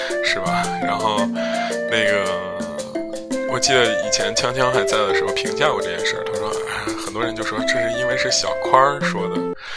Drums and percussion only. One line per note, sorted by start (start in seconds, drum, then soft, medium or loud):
0.10 maracas medium
0.46 maracas medium
0.64 maracas medium
1.00 maracas medium
1.18 maracas medium
1.54 maracas medium
1.72 maracas medium
2.08 maracas medium
2.26 maracas medium
2.61 maracas medium
2.79 maracas medium
3.15 maracas medium
3.32 maracas medium
3.66 maracas soft
3.85 maracas medium
4.20 maracas medium
4.39 maracas medium
4.74 maracas medium
4.92 maracas medium
5.28 maracas medium
5.46 maracas medium
5.81 maracas medium
5.99 maracas medium
6.35 maracas medium
6.53 maracas medium
6.88 maracas medium
7.06 maracas medium
7.42 maracas medium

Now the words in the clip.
是吧？然后那个。我记得以前锵锵还在的时候评价过这件事儿，他说：“啊，很多人就说这是因为是小宽儿说的。